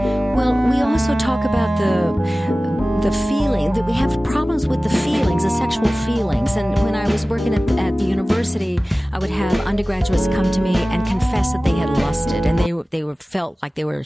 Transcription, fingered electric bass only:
Already playing: G#1
0.33 A1
0.83 muted fingered electric bass stroke
0.94 C#2
1.56 E2
2.17 F#2
2.78 F1
3.28 muted fingered electric bass stroke
3.39 G#1
4.00 A#1
4.62 D2
5.23 D#2
5.73 muted fingered electric bass stroke
5.84 C2
6.46 A#1
7.07 D2
7.56 muted fingered electric bass stroke
7.68 C#2
8.18 muted fingered electric bass stroke
8.29 F2
8.91 C#2
9.52 F1
10.13 F#1
10.62 muted fingered electric bass stroke
10.74 A1
11.36 C#2
11.96 F1
12.58 F#1

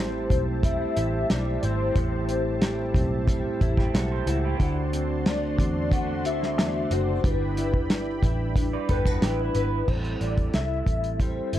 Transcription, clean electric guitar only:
3.78 E4 G4
3.94 F#4 A4
4.11 A4 C5
4.28 F#4 A4
4.44 E4 G4
8.73 B4 D5
8.90 G4 B4
9.06 F#4 A4
9.23 E4 G4
9.40 E4

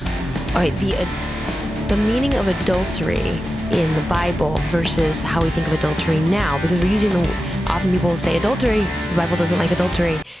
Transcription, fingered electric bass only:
0.06 F1
0.20 F1
0.34 F1
0.49 D1
0.63 F1
0.77 F1
0.91 D1
1.48 G#1
1.62 D1
1.76 D1
1.89 A1
2.18 D1
2.31 D1
2.60 D1
2.74 F1
2.88 D1
3.01 D1
3.16 A1
3.30 D1
3.44 D1
3.58 D1
3.72 D1
4.00 D1
4.14 F1
4.28 D1
4.56 D1
4.71 D1
4.85 D1
4.99 C2
5.14 D1
5.27 D1
5.41 C2
5.98 F2
6.12 C2
6.26 C2
6.40 G2
6.69 C2
6.82 C2
7.12 C2
7.24 D2
7.39 C2
7.53 C2
7.66 G2
7.81 C2
7.95 C2
8.09 C2
8.23 C2
8.51 C2
8.66 D2
8.79 D2
9.22 G2
9.65 C2
9.78 F2
9.93 D1

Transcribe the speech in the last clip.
All right. The uh, the meaning of adultery in the Bible versus how we think of adultery now, because we're using the often people will say adultery. The Bible doesn't like adultery.